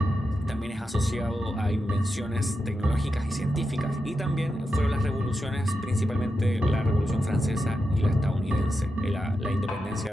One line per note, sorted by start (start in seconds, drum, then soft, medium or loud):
0.00 taiko low-mid medium
0.00 taiko mid loud
0.00 taiko high medium
0.00 high woodblock medium
0.23 taiko medium
0.23 taiko high soft
0.35 taiko high medium
0.46 taiko high medium
0.46 high woodblock soft
0.70 taiko high soft
0.82 taiko high medium
0.93 taiko loud
0.93 taiko low-mid loud
0.93 taiko high medium
0.93 high woodblock soft
1.18 taiko high medium
1.18 high woodblock soft
1.30 taiko high medium
1.42 taiko low-mid medium
1.42 taiko high medium
1.42 high woodblock soft
1.53 taiko low-mid medium
1.65 taiko low-mid loud
1.65 taiko high medium
1.78 taiko high soft
1.89 taiko low-mid medium
1.89 taiko high medium
1.89 high woodblock soft
2.13 taiko high medium
2.24 taiko low-mid medium
2.24 taiko high medium
2.36 taiko low-mid medium
2.36 taiko high medium
2.36 high woodblock soft
2.59 taiko low-mid medium
2.59 taiko high medium
2.72 taiko high medium
2.83 taiko medium
2.83 taiko mid medium
2.83 taiko high medium
2.83 high woodblock soft
3.07 taiko high soft
3.07 high woodblock soft
3.19 taiko high medium
3.31 taiko mid medium
3.31 taiko high medium
3.31 high woodblock soft
3.43 taiko mid medium
3.55 taiko mid loud
3.55 taiko high medium
3.78 taiko mid medium
3.78 taiko high medium
3.78 high woodblock medium
4.02 taiko high medium
4.14 taiko mid medium
4.14 taiko high medium
4.26 taiko mid loud
4.26 taiko high medium
4.26 high woodblock soft
4.50 taiko mid loud
4.50 taiko high soft
4.61 taiko high medium
4.72 taiko medium
4.72 taiko low-mid medium
4.72 taiko high medium
4.72 high woodblock medium
4.84 taiko low-mid medium
4.96 taiko low-mid loud
4.96 taiko high soft
4.96 high woodblock soft
5.08 taiko high medium
5.20 taiko low-mid loud
5.20 taiko high medium
5.20 high woodblock soft
5.43 taiko low-mid medium
5.43 taiko high medium
5.56 taiko low-mid medium
5.56 taiko high medium
5.68 taiko high medium
5.68 high woodblock medium
5.91 taiko low-mid medium
5.91 taiko high medium
6.03 taiko high medium
6.14 taiko low-mid loud
6.14 taiko high medium
6.14 high woodblock soft
6.38 taiko low-mid loud
6.38 taiko high medium
6.51 taiko high medium
6.62 taiko loud
6.62 taiko low-mid loud
6.62 taiko mid loud
6.62 taiko high medium
6.62 high woodblock medium
6.86 taiko low-mid loud
6.86 taiko mid loud
6.86 taiko high medium
6.86 high woodblock soft
6.99 taiko high medium
7.09 taiko low-mid medium
7.09 taiko mid loud
7.09 taiko high medium
7.09 high woodblock soft
7.33 taiko medium
7.33 taiko low-mid loud
7.33 taiko mid loud
7.33 taiko high medium
7.45 taiko high medium
7.57 taiko low-mid medium
7.57 taiko mid medium
7.57 taiko high medium
7.57 high woodblock soft
7.80 taiko medium
7.80 taiko low-mid medium
7.80 taiko mid medium
7.80 taiko high medium
7.92 taiko low-mid medium
7.92 taiko mid medium
7.92 taiko high medium
8.03 taiko low-mid loud
8.03 taiko mid loud
8.03 taiko high medium
8.03 high woodblock soft
8.15 taiko low-mid medium
8.15 taiko mid medium
8.28 taiko high medium
8.39 taiko high medium
8.51 taiko loud
8.51 taiko low-mid loud
8.51 taiko high medium
8.51 high woodblock medium
8.86 taiko high medium
8.98 taiko low-mid medium
8.98 taiko high medium
8.98 high woodblock soft
9.10 taiko low-mid medium
9.21 taiko low-mid medium
9.21 taiko high medium
9.32 taiko low-mid medium
9.32 taiko high medium
9.44 taiko low-mid loud
9.44 taiko high medium
9.44 high woodblock medium
9.68 taiko rim medium
9.68 high woodblock soft
9.80 taiko high medium
9.92 taiko low-mid loud
9.92 taiko high medium
9.92 high woodblock soft